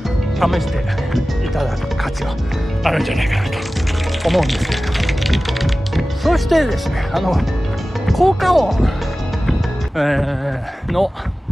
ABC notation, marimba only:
X:1
M:4/4
L:1/16
Q:"Swing 16ths" 1/4=97
K:C#m
V:1 name="Marimba"
B2 z c z2 B z ^A z2 c z4 | A2 z B z2 A z6 z G z | B2 z c z2 B z ^A z2 c z4 | A2 z B z2 A z6 z G z |]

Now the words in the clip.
試していただく価値があるんじゃないかなと思うんですけれども。そしてですねあの効果音、えー、の、